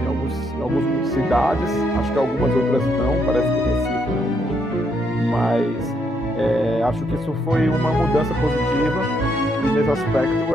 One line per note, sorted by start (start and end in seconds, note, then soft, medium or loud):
0.00 0.69 D#2 medium
0.00 0.46 D#3 medium
0.00 0.70 D#3 medium
0.00 0.70 G3 soft
0.00 0.26 C4 medium
0.00 0.46 D#4 medium
0.00 0.24 G4 medium
0.00 0.46 A#4 medium
0.00 0.46 D#5 medium
0.04 0.26 A#3 medium
0.04 0.70 D#4 soft
0.04 0.26 G4 medium
0.04 0.27 D#5 soft
0.04 0.27 A#5 medium
0.25 0.47 G3 medium
0.25 0.69 A#3 medium
0.25 0.70 G4 medium
0.25 0.47 A#4 medium
0.25 0.49 G5 medium
0.46 0.68 A#3 medium
0.46 0.69 G4 medium
0.46 0.71 A#4 medium
0.46 0.70 D#5 medium
0.46 0.70 A#5 medium
0.67 0.76 C#2 medium
0.67 2.39 C#3 medium
0.67 1.07 E3 medium
0.67 0.88 E3 medium
0.67 1.10 C#4 medium
0.67 1.08 E4 medium
0.67 1.08 E5 medium
0.67 2.34 E5 medium
0.67 2.34 G#5 medium
0.89 1.73 G#3 medium
1.10 1.18 C#2 medium
1.10 1.53 F#3 medium
1.10 1.18 G#3 medium
1.10 1.54 D#4 medium
1.10 1.54 F#4 medium
1.10 1.94 C#5 medium
1.10 1.54 F#5 medium
1.32 1.40 C#2 medium
1.32 1.52 E3 medium
1.32 2.16 E4 medium
1.53 1.61 C#2 medium
1.53 2.15 G#3 medium
1.53 2.39 C#4 soft
1.53 1.61 C#4 medium
1.53 2.36 E4 medium
1.53 2.19 G#4 medium
1.53 2.17 G#5 medium
1.74 1.82 C#2 medium
1.74 1.82 G#3 medium
1.74 2.39 G#3 medium
1.94 2.04 C#2 medium
1.94 2.15 E3 medium
1.94 2.39 C#5 medium
2.16 2.25 A3 medium
2.16 2.39 E4 medium
2.16 2.39 A4 medium
2.16 2.38 A5 medium
2.37 2.46 B1 medium
2.37 4.08 B2 medium
2.37 2.58 F#3 medium
2.37 2.79 B3 medium
2.37 2.79 D#4 medium
2.37 4.07 F#4 medium
2.37 2.79 B4 loud
2.37 4.08 D#5 medium
2.37 2.80 B5 medium
2.37 4.04 B5 medium
2.58 3.42 B3 medium
2.79 2.89 B1 soft
2.79 2.88 B3 soft
2.79 3.21 C#4 medium
2.79 3.63 C#4 medium
2.79 3.24 C#5 medium
2.79 3.63 D#5 medium
2.79 3.21 C#6 medium
3.00 3.11 B1 medium
3.00 3.20 F#3 medium
3.00 3.84 D#4 medium
3.22 3.31 B1 medium
3.22 4.09 F#3 medium
3.22 3.84 D#4 medium
3.22 3.31 D#4 medium
3.22 3.85 D#5 medium
3.22 3.84 D#6 medium
3.43 3.52 B1 soft
3.43 3.51 B3 medium
3.43 4.09 B3 medium
3.64 3.73 B1 medium
3.64 3.84 F#3 medium
3.64 4.49 B3 medium
3.85 4.08 D#4 medium
3.85 3.96 F#4 medium
3.85 4.06 F#5 medium
3.85 4.07 F#6 medium
4.06 4.15 A#1 medium
4.06 5.80 D3 medium
4.06 4.27 F3 medium
4.06 4.48 G3 medium
4.06 4.91 D4 medium
4.06 4.51 G4 medium
4.06 5.75 F5 medium
4.06 4.49 G5 medium
4.27 5.12 D4 medium
4.48 4.57 A#1 soft
4.48 4.91 A3 medium
4.48 4.57 A#3 soft
4.48 4.91 D4 medium
4.48 4.92 A4 medium
4.48 5.33 D5 soft
4.48 4.92 A5 medium
4.69 4.77 A#1 medium
4.69 4.90 F3 medium
4.69 5.55 F4 soft
4.90 4.99 A#1 medium
4.90 5.80 F3 soft
4.90 5.78 A#3 medium
4.90 5.00 D4 soft
4.90 5.34 F4 medium
4.90 5.77 A#4 medium
4.90 5.76 A#5 medium
5.13 5.22 A#1 soft
5.13 5.22 A#3 soft
5.13 5.80 D4 soft
5.34 5.42 A#1 medium
5.34 5.55 F3 medium
5.34 5.78 D4 medium
5.34 5.80 D5 medium
5.57 5.80 F4 soft
5.77 5.87 A1 medium
5.77 7.54 A2 soft
5.77 7.07 C#3 medium
5.77 5.99 E3 medium
5.77 7.06 C#4 medium
5.77 7.27 E4 medium
5.77 7.29 E4 medium
5.77 7.08 C#5 medium
5.77 7.29 C#5 medium
5.77 7.32 A5 medium
6.00 6.86 E4 soft
6.22 6.30 A1 soft
6.22 6.30 A3 soft
6.22 7.07 C#5 soft
6.43 6.51 A1 medium
6.43 6.63 E3 medium
6.43 7.29 A4 soft
6.64 6.72 A1 soft
6.64 7.54 E3 soft
6.64 6.73 C#4 soft
6.87 6.95 A1 soft
6.87 6.96 A3 soft
6.87 7.54 E4 soft
7.08 7.16 A1 medium
7.08 7.29 E3 medium
7.08 7.54 C#5 soft
7.30 9.14 B2 medium
7.30 7.54 A4 soft
7.37 9.16 D#4 medium
7.42 9.18 F#4 medium
7.46 9.20 D#5 medium
7.50 7.59 B1 medium
7.50 8.12 B2 loud
7.50 8.32 F#3 medium
7.50 7.59 F#3 medium
7.50 7.71 B3 medium
7.50 8.32 D#4 medium
7.50 7.71 F#4 medium
7.50 7.72 F#4 medium
7.50 7.61 F#4 medium
7.50 7.72 F#4 medium
7.50 9.18 F#4 medium
7.50 7.57 F#5 medium
7.50 7.60 F#5 medium
7.71 7.80 B1 medium
7.71 7.94 B3 medium
7.71 7.81 B3 medium
7.71 7.93 B4 medium
7.71 7.82 B4 medium
7.71 7.83 B4 medium
7.71 7.93 B5 loud
7.71 7.80 B5 medium
7.93 8.02 B1 medium
7.93 8.15 G#3 medium
7.93 8.01 D#4 medium
7.93 8.15 G#4 medium
7.93 8.04 G#4 medium
7.93 8.15 G#5 loud
8.14 8.23 B1 medium
8.14 8.36 A3 medium
8.14 8.22 B3 medium
8.14 8.37 A4 medium
8.14 8.23 A4 medium
8.14 8.25 A4 medium
8.14 8.36 A4 medium
8.14 8.37 A5 medium
8.14 8.38 A5 medium
8.35 8.45 B1 medium
8.35 9.19 F#3 medium
8.35 8.56 B3 medium
8.35 8.99 B3 loud
8.35 9.20 D#4 medium
8.35 9.00 B4 loud
8.35 8.98 B4 medium
8.35 8.99 B4 loud
8.35 9.00 B5 loud
8.35 9.00 B5 medium
8.58 8.67 B1 medium
8.58 8.66 B3 medium
8.79 8.87 B1 medium
8.79 8.87 D#4 medium
8.99 10.52 A2 medium
8.99 9.21 B3 medium
8.99 9.07 B4 medium
8.99 9.09 B4 medium
8.99 9.23 B4 medium
8.99 9.10 B4 medium
8.99 9.22 B5 medium
8.99 9.22 B5 loud
9.07 10.52 E4 medium
9.11 10.52 A4 medium
9.16 10.52 C#5 medium
9.16 9.62 C#5 loud
9.20 9.29 A1 medium
9.20 9.60 E3 medium
9.20 9.42 A3 medium
9.20 9.62 C#4 loud
9.20 9.61 E4 medium
9.20 10.52 A4 medium
9.20 9.64 C#5 loud
9.20 9.62 C#5 medium
9.20 9.62 C#5 loud
9.20 9.63 C#6 loud
9.20 9.63 C#6 medium
9.43 9.51 A1 medium
9.43 9.51 C#4 medium
9.62 9.72 A1 medium
9.62 10.03 E3 medium
9.62 9.94 A3 medium
9.62 10.04 E4 medium
9.62 9.73 E4 medium
9.62 9.94 A4 medium
9.62 9.97 A4 medium
9.62 9.93 A4 medium
9.62 9.95 A4 medium
9.62 9.71 A5 medium
9.62 9.72 A5 loud
9.84 9.93 A1 medium
9.84 9.92 C#4 medium
9.94 10.05 F#3 medium
9.94 10.08 F#4 medium
9.94 10.06 F#4 medium
9.94 10.08 F#4 medium
9.94 10.00 F#5 medium
9.94 10.08 F#5 medium
10.05 10.15 A1 medium
10.05 10.52 E3 medium
10.05 10.25 A3 medium
10.05 10.52 E4 medium
10.05 10.52 E5 loud
10.05 10.52 E5 medium
10.28 10.36 A1 medium
10.28 10.36 C#4 medium
10.49 10.52 A1 medium
10.49 10.52 E4 medium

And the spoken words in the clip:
em, alguns, em algumas cidades, acho que algumas outras não, parece que Recife não muito, mas é, acho que isso foi uma mudança positiva. E nesse aspecto